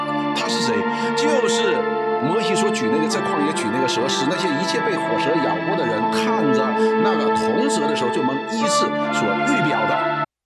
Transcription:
0.00 0.19 D2 medium
0.00 0.35 D3 medium
0.00 0.11 A3 soft
0.00 0.33 D4 medium
0.00 0.36 D4 medium
0.00 0.58 D4 soft
0.00 1.04 F4 soft
0.00 3.12 F4 medium
0.00 1.27 A4 soft
0.00 0.36 D5 medium
0.00 0.37 D5 medium
0.00 0.79 F5 medium
0.00 1.74 F5 soft
0.00 0.79 A5 medium
0.00 1.97 A5 medium
0.00 3.06 A5 medium
0.13 0.82 A3 soft
0.35 1.58 D2 medium
0.35 3.14 D3 medium
0.35 1.75 A#3 medium
0.35 1.77 A#4 medium
0.35 1.75 A#4 medium
0.60 3.14 D4 medium
0.81 2.88 A3 medium
0.81 2.19 F5 medium
0.81 2.19 A5 medium
1.05 1.50 F4 soft
1.28 2.44 A4 soft
1.52 2.66 F4 medium
1.74 2.95 D2 medium
1.74 3.08 A3 medium
1.74 3.11 A3 medium
1.74 3.13 A4 medium
1.74 3.11 A4 medium
1.74 2.20 F5 soft
1.99 4.67 A5 medium
2.20 3.09 F5 medium
2.20 3.14 F5 medium
2.20 3.09 A5 medium
2.45 3.97 A4 medium
2.67 3.14 F4 medium
2.90 3.52 A3 soft
3.10 4.28 C#2 medium
3.10 5.91 C#3 medium
3.10 3.53 G3 medium
3.10 8.45 E4 medium
3.10 3.53 G4 medium
3.10 3.54 G4 medium
3.10 3.53 E5 medium
3.10 8.29 A5 medium
3.10 3.53 A5 medium
3.31 6.15 C#4 medium
3.53 3.99 F3 medium
3.53 3.98 F3 medium
3.53 5.68 A3 medium
3.53 3.98 F4 medium
3.53 4.00 F4 medium
3.53 4.91 E5 medium
3.53 4.91 A5 medium
3.76 4.21 E4 medium
3.98 4.21 G3 medium
3.98 4.22 G3 medium
3.98 4.21 G4 medium
3.98 4.23 G4 medium
4.22 4.45 F3 medium
4.22 5.43 E4 medium
4.22 4.46 F4 medium
4.44 5.76 C#2 medium
4.44 5.92 E3 medium
4.44 5.94 E3 medium
4.44 5.90 E4 loud
4.44 5.64 E4 medium
4.44 4.92 E5 medium
4.68 7.49 A5 medium
4.93 7.26 E5 medium
4.93 6.36 E5 medium
4.93 6.36 A5 medium
4.93 6.37 A5 medium
5.18 6.82 A4 medium
5.44 6.59 E4 medium
5.69 6.38 A3 soft
5.93 7.13 C#2 medium
5.93 8.64 C#3 medium
5.93 8.17 A3 medium
5.93 8.18 A3 medium
5.93 7.82 A4 loud
5.93 8.13 A4 medium
6.39 8.38 A3 medium
6.39 7.71 E5 medium
6.39 7.70 A5 medium
6.39 7.71 A5 medium
6.60 7.04 E4 medium
7.06 8.16 E4 medium
7.27 8.46 C#2 medium
7.27 7.71 E5 medium
7.50 9.92 A5 medium
7.73 8.64 E5 medium
7.73 8.60 E5 medium
7.73 8.60 A5 medium
7.83 7.91 A#4 medium
7.92 8.00 A4 medium
7.92 9.26 A4 medium
7.98 8.08 G4 medium
8.09 8.17 A4 medium
8.17 8.65 E4 medium
8.39 8.82 A3 medium
8.60 9.78 D2 medium
8.60 10.25 D3 medium
8.60 9.02 D4 medium
8.60 10.25 D4 medium
8.60 9.02 D5 loud
8.60 9.03 D5 loud
8.60 10.25 A5 medium
8.83 10.25 A3 medium
9.04 9.48 D4 medium
9.04 9.93 F4 medium
9.04 9.94 F4 medium
9.04 9.95 F5 medium
9.04 10.25 F5 medium
9.04 9.93 F5 loud
9.04 10.25 A5 medium
9.27 10.25 A4 medium
9.50 10.25 D4 medium
9.71 10.15 D5 medium
9.93 10.25 D2 medium
9.93 10.25 E4 medium
9.93 10.25 E5 medium
9.93 10.25 A5 medium
10.16 10.25 D5 medium

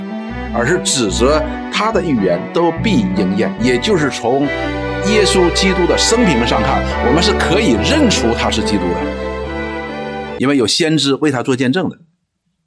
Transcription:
0.00 0.19 G4 soft
0.00 0.70 G4 soft
0.00 0.19 B4 soft
0.00 0.18 E5 soft
0.09 0.30 A3 medium
0.30 0.62 B1 soft
0.30 0.50 B3 medium
0.50 0.70 A3 medium
0.70 0.91 G3 medium
0.70 1.01 G4 soft
0.70 1.11 B4 soft
0.70 1.01 B4 soft
0.70 1.01 E5 soft
0.91 1.12 A3 soft
1.11 1.44 B1 medium
1.11 1.72 B3 medium
1.11 1.53 D4 soft
1.52 2.34 F#4 soft
1.52 1.84 F#4 soft
1.52 1.84 B4 soft
1.52 1.84 D5 soft
1.74 1.82 G3 medium
1.94 2.27 C#2 medium
1.94 2.03 F#3 medium
2.16 2.36 E3 medium
2.35 2.57 F#3 medium
2.35 2.77 E4 soft
2.35 2.66 F#4 soft
2.35 2.66 A#4 soft
2.35 2.66 E5 medium
2.57 2.77 E3 medium
2.77 3.10 B1 medium
2.77 3.39 F#3 medium
2.77 3.18 D4 medium
3.17 3.48 F#4 soft
3.17 3.59 F#4 soft
3.17 3.48 B4 soft
3.17 3.49 D5 soft
3.39 3.47 G3 medium
3.59 3.92 F#1 medium
3.59 4.00 B3 medium
3.59 4.00 D4 soft
4.01 4.32 F#4 soft
4.01 4.42 F#4 medium
4.01 4.32 B4 medium
4.01 4.32 D5 medium
4.41 6.03 B1 medium
4.41 4.61 E4 medium
4.41 4.83 G4 medium
4.41 5.20 B4 medium
4.41 6.03 D5 medium
4.41 4.81 G5 soft
4.63 5.04 D4 medium
4.83 5.66 B4 medium
4.83 5.03 F#5 medium
5.04 5.24 F#4 medium
5.04 6.07 G5 medium
5.24 5.86 G4 medium
5.24 5.45 G4 medium
5.44 5.65 A4 medium
5.66 6.07 D4 medium
5.66 5.87 B4 medium
5.86 6.07 G4 medium
5.86 6.07 B4 medium
6.07 6.89 C2 medium
6.07 6.50 E4 medium
6.07 6.49 A4 medium
6.07 6.70 A4 medium
6.07 6.47 E5 soft
6.07 6.28 A5 medium
6.28 6.90 G5 soft
6.48 6.68 C5 soft
6.48 6.91 C5 medium
6.48 6.89 E5 soft
6.69 6.78 E4 medium
6.69 6.90 C5 medium
6.90 7.74 D2 medium
6.90 7.51 F#4 medium
6.90 7.32 A4 soft
6.90 7.11 B4 soft
6.90 7.30 D5 soft
6.90 7.31 F#5 soft
7.11 7.30 A4 medium
7.32 7.72 A4 soft
7.32 8.58 B4 medium
7.32 7.72 D5 soft
7.32 7.72 F#5 medium
7.53 7.73 D4 medium
7.74 8.13 E2 medium
7.74 8.15 E4 medium
7.74 8.54 G4 soft
7.74 8.54 B4 medium
7.74 8.54 E5 soft
8.15 8.57 D2 soft
8.15 8.23 C4 medium
8.37 8.57 B3 medium
8.58 9.44 C2 soft
8.58 8.78 A3 medium
8.58 9.00 A4 soft
8.58 9.44 A4 soft
8.58 9.44 C5 soft
8.58 9.42 E5 soft
8.79 8.87 C4 medium
9.01 9.09 D4 medium
9.01 9.44 C5 soft
9.22 9.30 E4 soft
9.44 10.32 D2 soft
9.44 9.88 E4 medium
9.44 9.87 G4 soft
9.44 9.87 B4 soft
9.44 10.39 B4 soft
9.44 9.86 G5 soft
9.87 10.39 D4 soft
9.87 10.32 G4 soft
9.87 10.32 B4 soft
9.87 10.31 G5 soft
10.31 10.39 D2 soft
10.31 10.39 F#4 soft
10.31 10.39 A4 soft
10.31 10.39 A5 soft

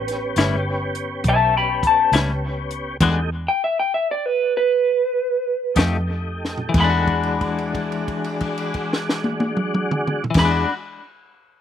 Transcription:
0.00 0.34 A1 medium
0.00 2.97 B3 medium
0.00 2.97 C#4 medium
0.00 2.97 G4 medium
0.00 0.65 B4 medium
0.08 snare soft
0.08 closed hi-hat medium
0.36 1.22 G1 medium
0.36 0.56 A2 medium
0.36 0.55 G3 medium
0.36 0.55 C#4 medium
0.36 0.55 E4 medium
0.36 snare medium
0.36 closed hi-hat medium
0.95 closed hi-hat soft
1.24 2.09 B1 medium
1.24 kick medium
1.24 closed hi-hat medium
1.28 1.56 E5 medium
1.28 1.55 A5 medium
1.57 1.83 G5 medium
1.57 1.84 B5 medium
1.83 kick medium
1.83 closed hi-hat medium
1.87 2.13 A5 medium
2.12 2.98 C#2 medium
2.12 2.31 A2 soft
2.12 2.31 G3 soft
2.12 2.31 C#4 medium
2.12 2.30 E4 medium
2.12 snare medium
2.12 closed hi-hat medium
2.71 closed hi-hat soft
3.00 3.47 E2 medium
3.00 3.19 E3 medium
3.00 3.19 G#3 medium
3.00 3.30 A3 medium
3.00 3.19 D4 medium
3.00 3.30 D#4 medium
3.00 3.19 F#4 medium
3.00 3.30 G4 medium
3.00 kick medium
3.00 closed hi-hat medium
3.00 crash medium
3.48 3.61 G5 medium
3.64 3.77 E5 medium
3.79 3.92 G5 medium
3.94 4.07 E5 medium
4.11 4.26 D5 medium
4.26 4.53 B4 medium
4.57 5.76 B4 medium
5.74 6.72 F2 medium
5.74 6.73 A3 medium
5.74 5.97 A3 soft
5.74 6.73 D#4 medium
5.74 5.96 D#4 medium
5.74 6.73 G4 medium
5.74 5.96 G4 soft
5.74 kick medium
5.74 closed hi-hat medium
5.78 5.97 F3 soft
5.78 snare medium
6.45 snare soft
6.58 floor tom medium
6.69 10.25 E3 medium
6.74 10.24 E2 medium
6.74 7.08 A3 medium
6.74 7.08 D#4 medium
6.74 7.08 G4 medium
6.74 kick medium
6.74 crash medium
6.78 10.29 G#3 medium
6.78 10.27 B5 medium
6.84 10.34 D4 medium
6.90 10.41 F#4 medium
7.06 10.24 G#3 medium
7.06 10.24 D4 medium
7.06 10.24 F#4 medium
7.06 kick medium
7.06 crash soft
7.23 crash soft
7.41 kick medium
7.41 crash soft
7.58 crash soft
7.75 kick medium
7.75 crash soft
7.92 crash soft
8.08 kick soft
8.08 crash soft
8.24 crash soft
8.40 kick medium
8.40 crash soft
8.58 crash soft
8.74 kick medium
8.74 crash soft
8.93 snare medium
9.09 snare medium
9.24 high tom medium
9.40 high tom medium
9.57 mid tom medium
9.75 mid tom medium
9.91 mid tom medium
10.07 mid tom medium
10.24 floor tom medium
10.31 10.63 E3 medium
10.31 crash medium
10.35 10.64 E2 medium
10.35 10.67 G#3 medium
10.35 10.66 D4 medium
10.35 10.67 F#4 soft
10.35 10.67 B5 medium
10.35 kick medium
10.35 snare medium
10.45 10.71 D4 medium
10.51 10.74 F#4 medium

